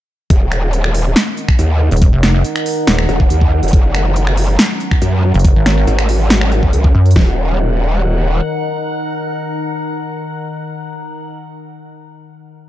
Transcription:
0.30 D#1 D#3 D#4 A#4 F#5, kick, closed hi-hat
0.52 finger snap, closed hi-hat
0.73 closed hi-hat
0.84 finger snap
0.95 open hi-hat
1.16 snare, closed hi-hat
1.37 closed hi-hat
1.49 finger snap, kick
1.59 D#2, closed hi-hat
1.91 D#1, closed hi-hat
1.97 closed hi-hat
2.02 kick, closed hi-hat
2.13 F1
2.23 finger snap, snare, closed hi-hat
2.45 closed hi-hat
2.56 finger snap, closed hi-hat
2.66 open hi-hat
2.87 D#1, snare, closed hi-hat
2.99 finger snap
3.09 D#1, closed hi-hat
3.20 kick
3.30 D#2, closed hi-hat
3.41 kick
3.63 F1, closed hi-hat
3.68 closed hi-hat
3.73 F#1 F#3 C#4, kick, closed hi-hat
3.95 finger snap, closed hi-hat
4.16 closed hi-hat
4.27 finger snap
4.37 open hi-hat
4.59 snare, closed hi-hat
4.80 closed hi-hat
4.91 finger snap, kick
5.02 F#2, closed hi-hat
5.34 F#1, closed hi-hat
5.39 closed hi-hat
5.45 kick, closed hi-hat
5.56 G#1
5.66 finger snap, snare, closed hi-hat
5.87 G#1, closed hi-hat
5.99 finger snap, closed hi-hat
6.09 open hi-hat
6.30 snare, closed hi-hat
6.41 finger snap
6.52 closed hi-hat
6.63 kick
6.73 C#2, closed hi-hat
6.84 kick
6.95 F#2
7.06 closed hi-hat
7.11 closed hi-hat
7.16 D#1 D#3 D#4 A#4 F#5, kick, snare

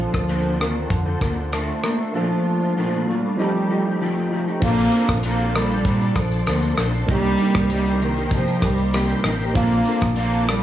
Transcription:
Already playing: C4 D4 F4 A4 C5
0.00 F3
0.13 D2 D4 A4 C5, kick, cross-stick
0.28 A#3 D4 A4 C5, closed hi-hat
0.60 D#3 A#3 D4 A4 C5, cross-stick, closed hi-hat
0.74 D4 A4 C5
0.90 F2 D3, kick, closed hi-hat
1.06 D4 A4 C5
1.20 D2 D3 A#3 D4 A4 C5, kick, cross-stick, closed hi-hat
1.36 D4 A4 C5
1.52 A3 D4 A4 C5, cross-stick, closed hi-hat
1.83 A#3 D4 A4 C5, cross-stick, closed hi-hat
1.98 D4 A4 C5
2.12 A#2 F3 A3 A#3 D4 F4
2.17 A4
2.29 A3 D4 F4
2.61 A3 D4 F4
2.76 A#2 F3 A3 D4 F4
3.07 A#2 G3 A3 D4 F4
3.22 A3 D4 F4
3.37 F3 A3 C4 D#4 G4
3.42 A4
3.53 A3 D#4 G4
3.68 F3 A3 D#4 G4
3.85 A3 D#4 G4
4.01 F3 A3 D#4 G4
4.31 F3 A3 D#4 G4
4.47 A3 D#4 G4
4.60 A#1 A#3 C4 D4 F4 A4 D5 C6, kick, crash, tambourine
4.64 A4 C5
4.78 shaker
4.92 A#3 D4 A4 C5, closed hi-hat, tambourine, shaker
5.07 A#1, kick, cross-stick, shaker
5.23 A#3 D4 A4 C5, closed hi-hat, tambourine, shaker
5.27 A#3
5.40 shaker
5.55 G3 A#3 D4 A4 C5, cross-stick, closed hi-hat, tambourine, shaker
5.70 D4 A4 C5, tambourine, shaker
5.85 A#2 A#3 D4 A4 C5, kick, closed hi-hat, tambourine, shaker
6.00 D4 A4 C5, shaker
6.16 A#1 F3, kick, cross-stick, closed hi-hat, tambourine, shaker
6.31 shaker
6.47 D2 A#3 D4 A4 C5, cross-stick, closed hi-hat, tambourine, shaker
6.62 shaker
6.77 A#1 A#3 D4 A4 C5, cross-stick, closed hi-hat, tambourine, shaker
6.93 D4 A4 C5, shaker
7.06 C2 C3 A#3 D4 D#4 G4 A#4 C5, kick, closed hi-hat, tambourine, shaker
7.11 G3 G4
7.24 shaker
7.38 C3 A#3 D#4 G4, closed hi-hat, tambourine, shaker
7.53 C2, kick, cross-stick, tambourine, shaker
7.70 C3 G3 A#3 D#4 G4, closed hi-hat, tambourine, shaker
7.86 shaker
8.01 C3 D#3 A#3 D#4 G4, closed hi-hat, tambourine, shaker
8.16 A#3 D#4 G4, shaker
8.31 C3 F3 A#3 D#4 G4, kick, closed hi-hat, tambourine, shaker
8.46 A#3 D#4 G4, tambourine, shaker
8.62 C2 G3, kick, cross-stick, closed hi-hat, tambourine, shaker
8.78 tambourine, shaker
8.93 C3 A#3 D#4 G4, cross-stick, closed hi-hat, tambourine, shaker
9.09 shaker
9.23 A1 C3 A#3 D#4 G4, cross-stick, closed hi-hat, tambourine, shaker
9.39 A#3 D#4 G4, shaker
9.53 A#1 A#3 C4 D4 F4 A4 C5 D5 A5, kick, closed hi-hat, tambourine, shaker
9.58 A4
9.71 shaker
9.85 A#3 D4 A4 C5, closed hi-hat, tambourine, shaker
10.01 A#1, kick, cross-stick, tambourine, shaker
10.16 A#3 D4 A4 C5, closed hi-hat, tambourine, shaker
10.33 shaker
10.46 G3 A#3 D4 A4 C5, cross-stick, closed hi-hat, tambourine, shaker

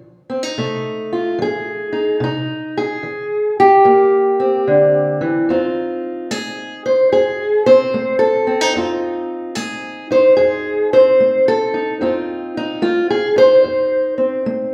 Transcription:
Already playing: F3
0.30 C4
0.43 D#4
0.58 C3 A3
1.13 F4
1.39 F3 G#4
1.93 D#4
2.20 C3 D#4
2.77 G#4
3.03 E3
3.60 G4
3.84 G2 A#3
4.40 C4
4.67 D3
5.21 E3
5.49 F2 C4 D#4 F4
6.31 A3 G#4
6.86 C5
7.12 F2 G#4
7.66 C4 C5
7.94 A3
8.19 A4
8.47 C4
8.61 D#4
8.76 F2 C4 D#4 F4
9.55 A3 G#4
10.11 D#4 C5
10.37 F2 G#4
10.93 C4 C5
11.20 A3
11.48 A4
11.74 D#4
12.01 F2 C4 D#4 F4
12.57 D#4
12.82 A3 F4
13.10 G#4
13.36 D#4 C5
13.64 F2
14.18 C4
14.46 A3

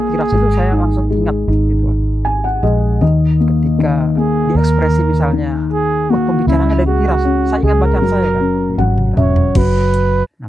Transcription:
Already playing: A#1 A#3 G#4
0.32 G#1 G#3
0.71 D#4
1.10 G#3
1.48 G#1 D#4
2.25 G#5
2.44 F#5
2.63 A#1 G#3 D#5
3.01 D#2 D#3 D#5
3.40 A#3
3.78 D#3
4.17 A#3 G#4
4.55 D#2 A#4
5.33 D#3
5.73 G#4
6.10 A#3 F#4
6.47 C#2 C#3 E4
6.86 G#3 F#4
7.25 C#4
7.63 C#2 G#3 G#4
7.84 A#4
8.01 F#1 F#3
8.40 C#4
8.78 G#1 F#3 F#5, high tom
8.98 mid tom
9.16 E1 C#4 C#5 E5, mid tom
9.36 floor tom
9.55 F#1 F#3 B4, kick, closed hi-hat, crash
9.94 closed hi-hat

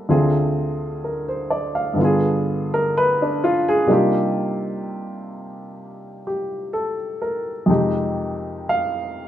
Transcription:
Already playing: G3 F4 A4
0.09 D2 D3 C4 F4 G#4
1.04 A#4
1.28 C5
1.50 D5
1.75 F5
1.94 G2 D3
1.98 B3 F4
2.04 G#4
2.74 A#4
2.97 B4
3.22 D4
3.44 F4
3.68 G#4
3.86 C3 G3 A#3 D4
3.91 D#4 F4 G4
6.27 G4
6.73 A4
7.22 A#4
7.66 F2 C3 G#3 D#4
7.71 G4
8.69 F5

